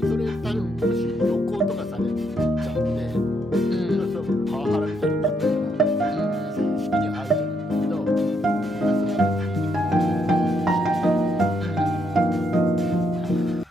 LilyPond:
<<
  \new Staff \with { instrumentName = "Felt piano" } { \time 6/8 \key ees \major \tempo 4. = 53 g'4 bes'8 c''8 d''4 | ees''8 c''4 bes'8 g'4 | aes'8 bes'16 d''16 c''8 d''16 f''16 ees''4 | f''8 d''4 c''8 f''8 ees''8 |
f''8. aes''16 g''8 g''8 bes''16 g''16 ees''8 | f''8 g''8 f''8 ees''8 r4 | }
  \new Staff \with { instrumentName = "Felt piano" } { \time 6/8 \key ees \major ees,8 bes,8 <g bes f'>8 <g bes f'>8 g8 <g bes f'>8 | ees,8 bes,8 <g bes f'>8 <g bes f'>8 g8 <g bes f'>8 | aes,8 ees8 <aes c' ees'>8 <aes c' ees'>8 aes8 <aes c' ees'>8 | aes,8 ees8 <aes c' ees'>8 <aes c' ees'>8 aes8 <aes c' ees'>8 |
g,8 ees8 <f bes ees'>8 <f bes ees'>8 f8 <f bes ees'>8 | g,8 ees8 <f bes ees'>8 <f bes ees'>8 f8 <f bes ees'>8 | }
>>